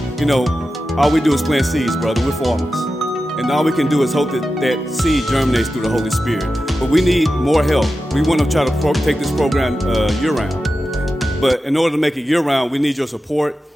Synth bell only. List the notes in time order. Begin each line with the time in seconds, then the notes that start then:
Already playing: B5
0.46 D6
1.03 E6
1.59 F#6
1.88 E6
2.73 D#6
3.01 D#6
4.99 E6
5.28 E6
5.56 F#6
6.12 E6
7.26 D6
9.52 E6
10.65 F#6
11.22 F#6